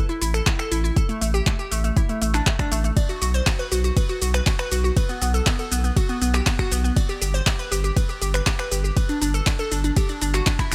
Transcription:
0.09 synth arpeggio sound E4, closed hi-hat, shaker
0.21 sub bass A1, synth arpeggio sound E4, open hi-hat, shaker
0.34 synth arpeggio sound A4, finger snap, closed hi-hat, shaker
0.46 synth arpeggio sound E4, kick, clap, closed hi-hat, shaker
0.59 synth arpeggio sound A4, finger snap, closed hi-hat, shaker
0.71 sub bass A1, synth arpeggio sound E4, open hi-hat, shaker
0.84 synth arpeggio sound E4, shaker
0.96 synth arpeggio sound A4, kick, closed hi-hat, shaker
1.09 synth arpeggio sound A3, closed hi-hat, shaker
1.21 sub bass A1, synth arpeggio sound A3, open hi-hat, shaker
1.34 synth arpeggio sound G4, closed hi-hat, shaker
1.47 synth arpeggio sound A3, kick, clap, closed hi-hat, shaker
1.59 synth arpeggio sound G4, closed hi-hat, shaker
1.72 sub bass A1, synth arpeggio sound A3, open hi-hat, shaker
1.84 synth arpeggio sound A3, closed hi-hat, shaker
1.97 synth arpeggio sound E4, kick, closed hi-hat, shaker
2.09 synth arpeggio sound A3, closed hi-hat, shaker
2.22 sub bass A1, synth arpeggio sound A3, open hi-hat, shaker
2.34 synth arpeggio sound D4, finger snap, clap, closed hi-hat, shaker
2.47 synth arpeggio sound A3, kick, clap, closed hi-hat, shaker
2.59 synth arpeggio sound D4, finger snap, kick, closed hi-hat, shaker
2.72 sub bass A1, synth arpeggio sound A3, open hi-hat, shaker
2.84 synth arpeggio sound A3, closed hi-hat, shaker
2.97 synth arpeggio sound D5, kick, closed hi-hat, ride, shaker
3.09 synth arpeggio sound F#4, closed hi-hat, shaker
3.22 sub bass B1, synth arpeggio sound F#4, open hi-hat, shaker
3.34 synth arpeggio sound C5, closed hi-hat, shaker
3.47 synth arpeggio sound F#4, kick, clap, closed hi-hat, ride, shaker
3.59 synth arpeggio sound B4, closed hi-hat, shaker
3.72 sub bass B1, synth arpeggio sound F#4, open hi-hat, shaker
3.84 synth arpeggio sound F#4, closed hi-hat, shaker
3.97 synth arpeggio sound B4, kick, closed hi-hat, ride, shaker
4.09 synth arpeggio sound F#4, closed hi-hat, shaker
4.22 sub bass B1, synth arpeggio sound F#4, open hi-hat, shaker
4.34 synth arpeggio sound B4, finger snap, closed hi-hat, shaker
4.47 synth arpeggio sound F#4, kick, clap, closed hi-hat, ride, shaker
4.59 synth arpeggio sound B4, finger snap, closed hi-hat, shaker
4.72 sub bass B1, synth arpeggio sound F#4, open hi-hat, shaker
4.84 synth arpeggio sound F#4, shaker
4.97 synth arpeggio sound B4, kick, closed hi-hat, ride, shaker
5.09 synth arpeggio sound B3, closed hi-hat, shaker
5.22 sub bass B1, synth arpeggio sound B3, open hi-hat, shaker
5.34 synth arpeggio sound A4, closed hi-hat, shaker
5.46 synth arpeggio sound B3, kick, clap, closed hi-hat, ride, shaker
5.59 synth arpeggio sound A4, closed hi-hat, shaker
5.72 sub bass B1, synth arpeggio sound B3, open hi-hat, shaker
5.84 synth arpeggio sound B3, closed hi-hat, shaker
5.96 synth arpeggio sound F#4, kick, closed hi-hat, ride, shaker
6.09 synth arpeggio sound B3, closed hi-hat, shaker
6.22 sub bass B1, synth arpeggio sound B3, open hi-hat, shaker
6.34 synth arpeggio sound G4, finger snap, clap, closed hi-hat, shaker
6.46 synth arpeggio sound B3, kick, clap, closed hi-hat, ride, shaker
6.59 synth arpeggio sound F#4, finger snap, kick, closed hi-hat, shaker
6.71 sub bass B1, synth arpeggio sound B3, open hi-hat, shaker
6.84 synth arpeggio sound B3, shaker
6.97 synth arpeggio sound D5, kick, closed hi-hat, ride, shaker
7.09 synth arpeggio sound G4, closed hi-hat, shaker
7.22 sub bass G1, synth arpeggio sound G4, open hi-hat, shaker
7.34 synth arpeggio sound C5, closed hi-hat, shaker
7.47 synth arpeggio sound G4, kick, clap, closed hi-hat, ride, shaker
7.59 synth arpeggio sound B4, closed hi-hat, shaker
7.72 sub bass G1, synth arpeggio sound G4, open hi-hat, shaker
7.84 synth arpeggio sound G4, closed hi-hat, shaker
7.96 synth arpeggio sound B4, kick, closed hi-hat, ride, shaker
8.09 synth arpeggio sound G4, closed hi-hat, shaker
8.22 sub bass G1, synth arpeggio sound G4, open hi-hat, shaker
8.34 synth arpeggio sound B4, finger snap, closed hi-hat, shaker
8.47 synth arpeggio sound G4, kick, clap, closed hi-hat, ride, shaker
8.59 synth arpeggio sound B4, finger snap, closed hi-hat, shaker
8.71 sub bass G1, synth arpeggio sound G4, open hi-hat, shaker
8.84 synth arpeggio sound G4, shaker
8.97 synth arpeggio sound B4, kick, closed hi-hat, ride, shaker
9.09 synth arpeggio sound D4, closed hi-hat, shaker
9.22 sub bass G1, synth arpeggio sound D4, open hi-hat, shaker
9.34 synth arpeggio sound A4, closed hi-hat, shaker
9.47 synth arpeggio sound D4, kick, clap, closed hi-hat, ride, shaker
9.59 synth arpeggio sound A4, closed hi-hat, shaker
9.71 sub bass G1, synth arpeggio sound D4, open hi-hat, shaker
9.84 synth arpeggio sound D4, closed hi-hat, shaker
9.96 synth arpeggio sound G4, kick, closed hi-hat, ride, shaker
10.09 synth arpeggio sound D4, closed hi-hat, shaker
10.21 sub bass G1, synth arpeggio sound D4, open hi-hat, shaker
10.34 synth arpeggio sound F#4, finger snap, clap, closed hi-hat, shaker
10.47 synth arpeggio sound D4, kick, clap, closed hi-hat, ride, shaker
10.59 synth arpeggio sound E4, finger snap, kick, closed hi-hat, shaker

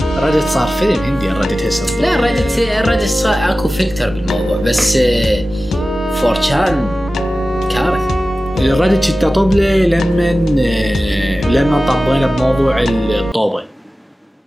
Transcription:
0.00 sub bass F#1, tine electric piano F#3 C#4 F4 G#4 A#4, tenor saxophone D#4, kick, closed hi-hat, crash
0.48 closed hi-hat
0.95 sub bass G#1, tenor saxophone C#4, closed hi-hat
1.41 tine electric piano F#3 C#4 F4 G#4, tenor saxophone A#3, cross-stick, closed hi-hat
1.46 tine electric piano A#4
1.90 closed hi-hat
2.38 sub bass G1, kick, closed hi-hat
2.85 sub bass G#1, tine electric piano G#3 D#4 F#4 A#4, tenor saxophone C4, kick, closed hi-hat
2.89 tine electric piano C5
3.33 closed hi-hat
3.80 closed hi-hat
4.27 tine electric piano G#3 D#4 F#4 A#4, cross-stick, closed hi-hat
4.32 tine electric piano C5
4.76 closed hi-hat
5.24 kick, closed hi-hat
5.70 sub bass F#1, tine electric piano F#3 C#4 F4 G#4, tenor saxophone D#4, kick, closed hi-hat
5.75 tine electric piano A4
5.81 tine electric piano A#4
6.19 closed hi-hat
6.66 sub bass G#1, tenor saxophone C#4, closed hi-hat
7.09 tenor saxophone F4
7.13 tine electric piano F#3 C#4 G#4 F5, tenor saxophone F#4, cross-stick, closed hi-hat
7.18 tine electric piano C#5
7.62 closed hi-hat
8.09 sub bass G1, kick, closed hi-hat
8.56 sub bass G#1, tine electric piano G#3 D#4 F#4 A#4, tenor saxophone D#4, kick, closed hi-hat
8.60 tine electric piano B4
8.67 tine electric piano C5
9.05 closed hi-hat
9.52 kick, closed hi-hat
9.98 tine electric piano G#3 D#4 F#4 A#4, cross-stick, closed hi-hat
10.03 tine electric piano C5
10.47 closed hi-hat
10.95 kick, closed hi-hat
11.41 sub bass F#1, tine electric piano F#3 C#4 F4 G#4, tenor saxophone D#4, kick, closed hi-hat
11.46 tine electric piano A#4
11.90 closed hi-hat
12.38 sub bass G#1, tenor saxophone C#4, closed hi-hat
12.80 tine electric piano F#3, tenor saxophone A3
12.85 tenor saxophone A#3, tine electric piano C#4 F4 G#4 C#5, cross-stick, closed hi-hat

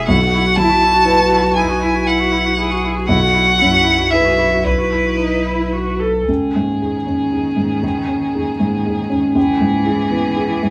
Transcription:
0.07 felt piano B1, sub bass B1, viola E4, cello F#4, violin F#5
0.21 viola F#4
0.34 viola E4
0.47 viola F#4
0.57 felt piano F#3, viola E4, cello E4, violin A5
0.69 viola F#4
0.81 viola E4, cello F#4
0.94 viola F#4
1.05 felt piano E4 B4, viola E4
1.18 viola F#4
1.30 viola E4
1.43 viola F#4
1.55 cello D#4, viola E4, violin G#5
1.69 viola F#4
1.82 viola E4, cello E4
1.95 viola F#4
2.06 viola E4, violin F#5
2.20 viola F#4
2.32 viola E4
2.45 viola F#4
2.58 viola E4, cello G#4
2.71 viola F#4
2.84 viola E4
2.96 viola F#4
3.07 felt piano B1, viola E4, cello F#4, violin F#5
3.21 viola F#4
3.34 viola E4
3.47 viola F#4
3.59 felt piano F#2, viola E4, cello E4
3.72 viola F#4
3.84 viola E4
3.98 viola F#4
4.10 viola E4, felt piano E4 B4, cello G#4, violin E5
4.24 viola F#4
4.38 viola E4, cello F#4
4.52 viola F#4
4.65 sub bass B1, viola E4, cello E4, violin B4
4.79 viola F#4
4.92 viola E4
5.06 viola F#4
5.19 viola D#4
5.47 viola E4
5.73 viola F#4
6.00 viola A4
6.27 felt piano C#2, cello D#3, violin G#4
6.56 felt piano G#2
6.82 felt piano D#4 G#4
7.06 felt piano C#4
7.32 felt piano D#4 G#4
7.56 felt piano G#2
7.82 felt piano C#2
8.08 felt piano C#4
8.35 felt piano D#4 G#4
8.60 felt piano G#2
8.85 felt piano D#4 G#4
9.10 felt piano C#4
9.35 felt piano C#2, cello E3, violin G#4
9.61 felt piano G#2
9.85 felt piano E4 G#4
10.10 felt piano B3
10.36 felt piano E4 G#4
10.63 felt piano G#2

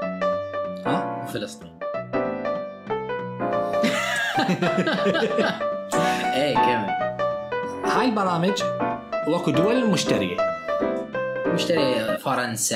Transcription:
0.02 upright bass F#2, grand piano E5
0.21 grand piano D5
0.32 upright bass G2
0.54 grand piano D5
0.64 upright bass F#2
0.85 grand piano A3 C#4 D4 F4 B4
0.97 upright bass B1
1.30 upright bass D2
1.61 upright bass E2
1.81 grand piano D5, muted upright bass stroke
1.94 upright bass B1, grand piano E5
2.13 grand piano B3 C4 D4 G4 E5
2.25 upright bass A1
2.45 grand piano D5
2.55 upright bass G1
2.87 upright bass C2, grand piano A4
3.09 grand piano B4
3.19 upright bass B1
3.40 grand piano G#3 C4 D4 F4
3.51 upright bass A#1, grand piano D5
3.73 grand piano D5
3.83 upright bass C2
4.15 upright bass E2
4.35 grand piano G5
4.47 upright bass D2
4.66 grand piano E5
4.78 upright bass C2
4.98 grand piano D5
5.09 upright bass E2
5.30 grand piano D5
5.40 upright bass A2, grand piano E5
5.61 grand piano D5
5.72 upright bass G2
5.92 grand piano A3 B3 D#4 F#4 D5
6.04 upright bass F#2, grand piano F#5
6.24 grand piano F#5
6.35 upright bass E2
6.55 grand piano A3 B3 D#4 F#4 A5
6.66 upright bass D#2
6.88 grand piano F#5
6.99 upright bass B1, grand piano D#5
7.19 grand piano D5
7.31 upright bass E1
7.52 grand piano B4
7.63 upright bass F#1
7.83 grand piano G3 A3 D4 F#4
7.95 upright bass G1, grand piano A4
8.26 upright bass A1
8.47 grand piano B4, muted upright bass stroke
8.58 upright bass B1, grand piano D5
8.80 grand piano A3 B3 D4 F4
8.90 upright bass D2
9.12 grand piano E5
9.22 upright bass E2
9.53 upright bass G#2, grand piano G#3 B3 D4 E4 D5
9.74 grand piano C5, muted upright bass stroke
9.85 upright bass A2
10.06 grand piano G3 B3 C4 E4
10.16 upright bass G2
10.38 grand piano E5
10.48 upright bass E2
10.68 grand piano D5
10.80 upright bass D2, grand piano G3 B3 C4 E4
11.13 upright bass C2, grand piano C5
11.36 grand piano C5
11.44 upright bass A#1, grand piano G3 A#3 D4 D#4
11.76 upright bass F1, grand piano G3 A3 C4 D#4
12.08 upright bass A1, grand piano D#5

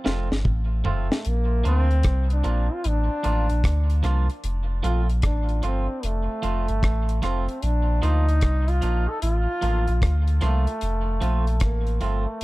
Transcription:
0.04 sub bass F1, clean electric guitar F3 A3 C4 F4, snare
0.32 sub bass G1, snare
0.45 sub bass A1, kick, mid tom
0.84 sub bass F1, clean electric guitar F3 A3 C4 F4, trombone A3, floor tom
1.12 snare
1.25 sub bass A#1, trombone A#3, closed hi-hat
1.64 sub bass D2, clean electric guitar F3 A#3 D4 F4, trombone C4, closed hi-hat
1.91 closed hi-hat
2.03 sub bass C2, kick, cross-stick, closed hi-hat
2.30 trombone D4, closed hi-hat
2.44 sub bass A#1, clean electric guitar F3 A#3 D4 F4, closed hi-hat
2.73 trombone F4
2.84 sub bass A1, trombone D4, closed hi-hat
3.23 sub bass A1, clean electric guitar F3 A#3 D4 F4, closed hi-hat
3.50 sub bass A#1, muted clean electric guitar stroke, closed hi-hat
3.64 sub bass D2, kick, cross-stick, closed hi-hat
3.90 closed hi-hat
4.03 sub bass C2, clean electric guitar F3 A#3 D4 F4, cross-stick, closed hi-hat
4.30 closed hi-hat
4.44 sub bass F1, closed hi-hat
4.83 sub bass A#1, clean electric guitar F3 A3 C4 F4, trombone F4, closed hi-hat
5.10 closed hi-hat
5.22 sub bass A1, trombone D4, kick, cross-stick, closed hi-hat
5.49 closed hi-hat
5.62 sub bass G1, clean electric guitar F3 A3 C4 F4, trombone C4, closed hi-hat
6.03 sub bass F1, trombone A3, closed hi-hat
6.42 sub bass F1, clean electric guitar F3 A3 C4 F4, closed hi-hat
6.68 sub bass G1, muted clean electric guitar stroke, closed hi-hat
6.83 sub bass A1, kick, cross-stick, closed hi-hat
7.09 closed hi-hat
7.22 sub bass F1, clean electric guitar F3 A3 C4 F4, trombone C4, cross-stick, closed hi-hat
7.49 closed hi-hat
7.62 sub bass A#1, trombone D4, closed hi-hat
8.02 sub bass D2, clean electric guitar F3 A#3 D4 F4, trombone D#4, closed hi-hat
8.29 closed hi-hat
8.41 sub bass C2, kick, cross-stick, closed hi-hat
8.68 trombone F4, closed hi-hat
8.82 sub bass A#1, clean electric guitar F3 A#3 D4 F4, closed hi-hat
9.08 trombone A4
9.22 sub bass A1, trombone F4, closed hi-hat
9.61 sub bass A1, clean electric guitar F3 A#3 D4 F4, closed hi-hat
9.87 sub bass A#1, closed hi-hat
10.02 sub bass D2, kick, cross-stick, closed hi-hat
10.28 closed hi-hat
10.41 sub bass C2, clean electric guitar F3 A#3 D4 F4, trombone A3, cross-stick, closed hi-hat
10.67 closed hi-hat
10.81 sub bass F1, closed hi-hat
11.21 sub bass A#1, clean electric guitar F3 A3 C4 F4, closed hi-hat
11.47 closed hi-hat
11.60 sub bass A1, trombone A#3, kick, cross-stick, closed hi-hat
11.87 closed hi-hat
12.01 sub bass G1, clean electric guitar F3 A3 C4 F4, trombone A3, closed hi-hat

